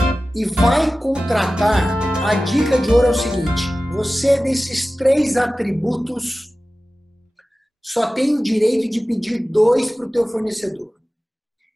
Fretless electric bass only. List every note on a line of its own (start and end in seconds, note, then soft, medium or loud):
0.00 0.11 F2 medium
0.58 0.69 F2 medium
1.17 1.65 F2 medium
1.74 2.32 F#2 medium
2.32 2.56 G2 loud
2.59 2.84 D2 medium
2.88 3.38 D2 medium
3.47 7.25 F1 medium